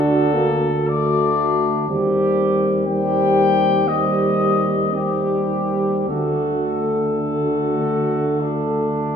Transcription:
0, 0, Header, 1, 6, 480
1, 0, Start_track
1, 0, Tempo, 1088929
1, 391, Tempo, 1000000
1, 874, Time_signature, 4, 2, 24, 8
1, 1831, Tempo, 1063830
1, 2311, Tempo, 1151631
1, 4062, End_track
2, 0, Start_track
2, 0, Title_t, "Cornet"
2, 0, Program_c, 0, 56
2, 0, Note_on_c, 0, 69, 72
2, 389, Note_on_c, 0, 74, 69
2, 396, Note_off_c, 0, 69, 0
2, 873, Note_off_c, 0, 74, 0
2, 1333, Note_on_c, 0, 79, 78
2, 1828, Note_on_c, 0, 75, 60
2, 1835, Note_off_c, 0, 79, 0
2, 2311, Note_on_c, 0, 67, 52
2, 2318, Note_off_c, 0, 75, 0
2, 2780, Note_off_c, 0, 67, 0
2, 2783, Note_on_c, 0, 69, 46
2, 4062, Note_off_c, 0, 69, 0
2, 4062, End_track
3, 0, Start_track
3, 0, Title_t, "Flugelhorn"
3, 0, Program_c, 1, 56
3, 0, Note_on_c, 1, 66, 51
3, 265, Note_off_c, 1, 66, 0
3, 399, Note_on_c, 1, 62, 45
3, 859, Note_off_c, 1, 62, 0
3, 876, Note_on_c, 1, 67, 51
3, 1325, Note_off_c, 1, 67, 0
3, 1353, Note_on_c, 1, 67, 48
3, 1825, Note_off_c, 1, 67, 0
3, 1843, Note_on_c, 1, 67, 42
3, 2308, Note_off_c, 1, 67, 0
3, 2325, Note_on_c, 1, 67, 37
3, 2788, Note_on_c, 1, 66, 37
3, 2794, Note_off_c, 1, 67, 0
3, 3229, Note_off_c, 1, 66, 0
3, 3280, Note_on_c, 1, 66, 40
3, 3756, Note_on_c, 1, 62, 46
3, 3762, Note_off_c, 1, 66, 0
3, 4062, Note_off_c, 1, 62, 0
3, 4062, End_track
4, 0, Start_track
4, 0, Title_t, "Euphonium"
4, 0, Program_c, 2, 58
4, 0, Note_on_c, 2, 62, 51
4, 267, Note_off_c, 2, 62, 0
4, 398, Note_on_c, 2, 66, 51
4, 858, Note_off_c, 2, 66, 0
4, 872, Note_on_c, 2, 60, 49
4, 1323, Note_off_c, 2, 60, 0
4, 1343, Note_on_c, 2, 60, 48
4, 1820, Note_off_c, 2, 60, 0
4, 1832, Note_on_c, 2, 60, 39
4, 2302, Note_off_c, 2, 60, 0
4, 2305, Note_on_c, 2, 60, 37
4, 2786, Note_on_c, 2, 57, 39
4, 2792, Note_off_c, 2, 60, 0
4, 4062, Note_off_c, 2, 57, 0
4, 4062, End_track
5, 0, Start_track
5, 0, Title_t, "Trombone"
5, 0, Program_c, 3, 57
5, 0, Note_on_c, 3, 62, 53
5, 150, Note_on_c, 3, 58, 51
5, 157, Note_off_c, 3, 62, 0
5, 308, Note_off_c, 3, 58, 0
5, 385, Note_on_c, 3, 57, 47
5, 851, Note_off_c, 3, 57, 0
5, 872, Note_on_c, 3, 55, 44
5, 1324, Note_off_c, 3, 55, 0
5, 1344, Note_on_c, 3, 55, 46
5, 1819, Note_off_c, 3, 55, 0
5, 1822, Note_on_c, 3, 55, 44
5, 2297, Note_off_c, 3, 55, 0
5, 2304, Note_on_c, 3, 55, 42
5, 2785, Note_on_c, 3, 50, 36
5, 2791, Note_off_c, 3, 55, 0
5, 4062, Note_off_c, 3, 50, 0
5, 4062, End_track
6, 0, Start_track
6, 0, Title_t, "Tuba"
6, 0, Program_c, 4, 58
6, 0, Note_on_c, 4, 38, 46
6, 788, Note_off_c, 4, 38, 0
6, 870, Note_on_c, 4, 39, 55
6, 2765, Note_off_c, 4, 39, 0
6, 2779, Note_on_c, 4, 38, 36
6, 4062, Note_off_c, 4, 38, 0
6, 4062, End_track
0, 0, End_of_file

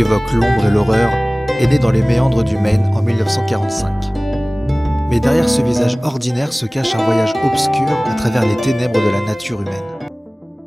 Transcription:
0, 0, Header, 1, 3, 480
1, 0, Start_track
1, 0, Key_signature, 0, "major"
1, 0, Tempo, 533808
1, 1485, Time_signature, 4, 2, 24, 8
1, 9066, End_track
2, 0, Start_track
2, 0, Title_t, "Steel-string acoustic guitar"
2, 0, Program_c, 0, 25
2, 45, Note_on_c, 0, 69, 92
2, 54, Note_on_c, 0, 57, 64
2, 368, Note_off_c, 0, 69, 0
2, 371, Note_on_c, 0, 67, 89
2, 499, Note_off_c, 0, 57, 0
2, 523, Note_on_c, 0, 48, 66
2, 525, Note_off_c, 0, 67, 0
2, 531, Note_on_c, 0, 65, 91
2, 831, Note_off_c, 0, 65, 0
2, 835, Note_on_c, 0, 67, 94
2, 973, Note_off_c, 0, 48, 0
2, 998, Note_on_c, 0, 52, 65
2, 1325, Note_off_c, 0, 52, 0
2, 1329, Note_on_c, 0, 50, 59
2, 1331, Note_on_c, 0, 72, 107
2, 1474, Note_on_c, 0, 48, 77
2, 1477, Note_off_c, 0, 67, 0
2, 1484, Note_off_c, 0, 50, 0
2, 1813, Note_on_c, 0, 64, 47
2, 1928, Note_off_c, 0, 48, 0
2, 1956, Note_on_c, 0, 52, 65
2, 2290, Note_off_c, 0, 72, 0
2, 2294, Note_on_c, 0, 67, 49
2, 2409, Note_off_c, 0, 52, 0
2, 2454, Note_on_c, 0, 43, 65
2, 2780, Note_on_c, 0, 55, 49
2, 2898, Note_off_c, 0, 43, 0
2, 2930, Note_on_c, 0, 52, 66
2, 2933, Note_off_c, 0, 67, 0
2, 2936, Note_on_c, 0, 67, 52
2, 3246, Note_off_c, 0, 64, 0
2, 3257, Note_on_c, 0, 64, 46
2, 3376, Note_off_c, 0, 52, 0
2, 3389, Note_off_c, 0, 64, 0
2, 3411, Note_on_c, 0, 43, 81
2, 3732, Note_on_c, 0, 62, 60
2, 3856, Note_off_c, 0, 43, 0
2, 3892, Note_on_c, 0, 50, 68
2, 4214, Note_off_c, 0, 67, 0
2, 4217, Note_on_c, 0, 69, 58
2, 4337, Note_off_c, 0, 50, 0
2, 4361, Note_on_c, 0, 50, 63
2, 4694, Note_off_c, 0, 55, 0
2, 4700, Note_on_c, 0, 59, 60
2, 4811, Note_off_c, 0, 50, 0
2, 4842, Note_on_c, 0, 45, 66
2, 5168, Note_off_c, 0, 45, 0
2, 5173, Note_on_c, 0, 47, 60
2, 5306, Note_off_c, 0, 62, 0
2, 5309, Note_off_c, 0, 69, 0
2, 5310, Note_off_c, 0, 59, 0
2, 5325, Note_off_c, 0, 47, 0
2, 5330, Note_on_c, 0, 48, 78
2, 5659, Note_on_c, 0, 60, 45
2, 5776, Note_off_c, 0, 48, 0
2, 5807, Note_on_c, 0, 52, 65
2, 6131, Note_off_c, 0, 60, 0
2, 6135, Note_on_c, 0, 60, 47
2, 6145, Note_on_c, 0, 67, 89
2, 6255, Note_off_c, 0, 52, 0
2, 6277, Note_on_c, 0, 43, 64
2, 6279, Note_off_c, 0, 67, 0
2, 6283, Note_on_c, 0, 64, 91
2, 6602, Note_off_c, 0, 64, 0
2, 6605, Note_on_c, 0, 67, 80
2, 6731, Note_off_c, 0, 43, 0
2, 6766, Note_on_c, 0, 50, 63
2, 7076, Note_off_c, 0, 67, 0
2, 7079, Note_on_c, 0, 69, 91
2, 7092, Note_off_c, 0, 50, 0
2, 7100, Note_on_c, 0, 52, 63
2, 7240, Note_off_c, 0, 52, 0
2, 7240, Note_on_c, 0, 53, 76
2, 7243, Note_off_c, 0, 60, 0
2, 7244, Note_on_c, 0, 57, 51
2, 7246, Note_on_c, 0, 65, 55
2, 7556, Note_off_c, 0, 65, 0
2, 7562, Note_off_c, 0, 69, 0
2, 7566, Note_on_c, 0, 65, 48
2, 7570, Note_on_c, 0, 72, 84
2, 7692, Note_off_c, 0, 53, 0
2, 7714, Note_off_c, 0, 57, 0
2, 7714, Note_off_c, 0, 72, 0
2, 7717, Note_on_c, 0, 74, 86
2, 7725, Note_on_c, 0, 57, 63
2, 8036, Note_off_c, 0, 65, 0
2, 8037, Note_off_c, 0, 74, 0
2, 8040, Note_on_c, 0, 72, 100
2, 8046, Note_on_c, 0, 65, 47
2, 8175, Note_off_c, 0, 57, 0
2, 8198, Note_on_c, 0, 48, 63
2, 8524, Note_off_c, 0, 72, 0
2, 8652, Note_off_c, 0, 48, 0
2, 8686, Note_on_c, 0, 52, 65
2, 8992, Note_off_c, 0, 52, 0
2, 8995, Note_on_c, 0, 50, 62
2, 9066, Note_off_c, 0, 50, 0
2, 9066, Note_off_c, 0, 65, 0
2, 9066, End_track
3, 0, Start_track
3, 0, Title_t, "Upright bass"
3, 0, Program_c, 1, 32
3, 0, Note_on_c, 1, 29, 103
3, 369, Note_off_c, 1, 29, 0
3, 369, Note_on_c, 1, 36, 81
3, 499, Note_off_c, 1, 36, 0
3, 520, Note_on_c, 1, 36, 101
3, 1328, Note_off_c, 1, 36, 0
3, 1478, Note_on_c, 1, 36, 105
3, 2281, Note_off_c, 1, 36, 0
3, 2281, Note_on_c, 1, 43, 84
3, 2414, Note_off_c, 1, 43, 0
3, 2436, Note_on_c, 1, 43, 96
3, 3245, Note_off_c, 1, 43, 0
3, 3392, Note_on_c, 1, 31, 102
3, 4203, Note_off_c, 1, 31, 0
3, 4203, Note_on_c, 1, 38, 88
3, 4335, Note_off_c, 1, 38, 0
3, 4362, Note_on_c, 1, 38, 92
3, 5168, Note_off_c, 1, 38, 0
3, 9066, End_track
0, 0, End_of_file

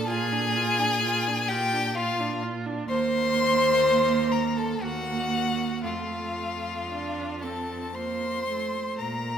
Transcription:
0, 0, Header, 1, 5, 480
1, 0, Start_track
1, 0, Tempo, 938967
1, 36, Time_signature, 3, 2, 24, 8
1, 1955, Tempo, 1003344
1, 2915, Tempo, 1056338
1, 3875, Tempo, 1023891
1, 4546, End_track
2, 0, Start_track
2, 0, Title_t, "Violin"
2, 0, Program_c, 0, 40
2, 41, Note_on_c, 0, 80, 127
2, 759, Note_on_c, 0, 79, 127
2, 766, Note_off_c, 0, 80, 0
2, 996, Note_on_c, 0, 77, 126
2, 1004, Note_off_c, 0, 79, 0
2, 1235, Note_off_c, 0, 77, 0
2, 1473, Note_on_c, 0, 84, 127
2, 2192, Note_on_c, 0, 82, 100
2, 2199, Note_off_c, 0, 84, 0
2, 2317, Note_on_c, 0, 81, 96
2, 2324, Note_off_c, 0, 82, 0
2, 2433, Note_on_c, 0, 78, 120
2, 2440, Note_off_c, 0, 81, 0
2, 2915, Note_off_c, 0, 78, 0
2, 2917, Note_on_c, 0, 77, 97
2, 3620, Note_off_c, 0, 77, 0
2, 3634, Note_on_c, 0, 81, 82
2, 3876, Note_on_c, 0, 84, 100
2, 3883, Note_off_c, 0, 81, 0
2, 4360, Note_off_c, 0, 84, 0
2, 4362, Note_on_c, 0, 82, 95
2, 4546, Note_off_c, 0, 82, 0
2, 4546, End_track
3, 0, Start_track
3, 0, Title_t, "Violin"
3, 0, Program_c, 1, 40
3, 36, Note_on_c, 1, 68, 118
3, 758, Note_on_c, 1, 67, 99
3, 766, Note_off_c, 1, 68, 0
3, 999, Note_on_c, 1, 65, 98
3, 1007, Note_off_c, 1, 67, 0
3, 1236, Note_off_c, 1, 65, 0
3, 1474, Note_on_c, 1, 72, 122
3, 2192, Note_on_c, 1, 70, 86
3, 2199, Note_off_c, 1, 72, 0
3, 2311, Note_on_c, 1, 69, 85
3, 2318, Note_off_c, 1, 70, 0
3, 2433, Note_on_c, 1, 66, 89
3, 2440, Note_off_c, 1, 69, 0
3, 2918, Note_off_c, 1, 66, 0
3, 2921, Note_on_c, 1, 65, 80
3, 3637, Note_on_c, 1, 69, 65
3, 3643, Note_off_c, 1, 65, 0
3, 3873, Note_off_c, 1, 69, 0
3, 3876, Note_on_c, 1, 72, 79
3, 4364, Note_on_c, 1, 70, 82
3, 4371, Note_off_c, 1, 72, 0
3, 4546, Note_off_c, 1, 70, 0
3, 4546, End_track
4, 0, Start_track
4, 0, Title_t, "Viola"
4, 0, Program_c, 2, 41
4, 43, Note_on_c, 2, 65, 82
4, 163, Note_on_c, 2, 62, 71
4, 171, Note_off_c, 2, 65, 0
4, 284, Note_on_c, 2, 65, 83
4, 292, Note_off_c, 2, 62, 0
4, 402, Note_on_c, 2, 62, 72
4, 409, Note_off_c, 2, 65, 0
4, 520, Note_off_c, 2, 62, 0
4, 527, Note_on_c, 2, 65, 75
4, 651, Note_on_c, 2, 62, 65
4, 659, Note_off_c, 2, 65, 0
4, 766, Note_on_c, 2, 65, 78
4, 774, Note_off_c, 2, 62, 0
4, 884, Note_on_c, 2, 62, 73
4, 892, Note_off_c, 2, 65, 0
4, 1001, Note_off_c, 2, 62, 0
4, 1007, Note_on_c, 2, 65, 77
4, 1124, Note_on_c, 2, 62, 79
4, 1132, Note_off_c, 2, 65, 0
4, 1244, Note_on_c, 2, 65, 77
4, 1251, Note_off_c, 2, 62, 0
4, 1360, Note_on_c, 2, 62, 83
4, 1367, Note_off_c, 2, 65, 0
4, 1475, Note_off_c, 2, 62, 0
4, 1479, Note_on_c, 2, 58, 88
4, 2412, Note_off_c, 2, 58, 0
4, 2431, Note_on_c, 2, 58, 74
4, 2920, Note_on_c, 2, 57, 61
4, 2927, Note_off_c, 2, 58, 0
4, 3348, Note_off_c, 2, 57, 0
4, 3398, Note_on_c, 2, 62, 81
4, 3644, Note_on_c, 2, 60, 65
4, 3651, Note_off_c, 2, 62, 0
4, 3880, Note_off_c, 2, 60, 0
4, 3884, Note_on_c, 2, 58, 64
4, 4123, Note_off_c, 2, 58, 0
4, 4129, Note_on_c, 2, 57, 60
4, 4360, Note_off_c, 2, 57, 0
4, 4546, End_track
5, 0, Start_track
5, 0, Title_t, "Cello"
5, 0, Program_c, 3, 42
5, 0, Note_on_c, 3, 46, 83
5, 1451, Note_off_c, 3, 46, 0
5, 1475, Note_on_c, 3, 39, 92
5, 2411, Note_off_c, 3, 39, 0
5, 2429, Note_on_c, 3, 39, 85
5, 2917, Note_on_c, 3, 41, 64
5, 2924, Note_off_c, 3, 39, 0
5, 4268, Note_off_c, 3, 41, 0
5, 4363, Note_on_c, 3, 46, 70
5, 4546, Note_off_c, 3, 46, 0
5, 4546, End_track
0, 0, End_of_file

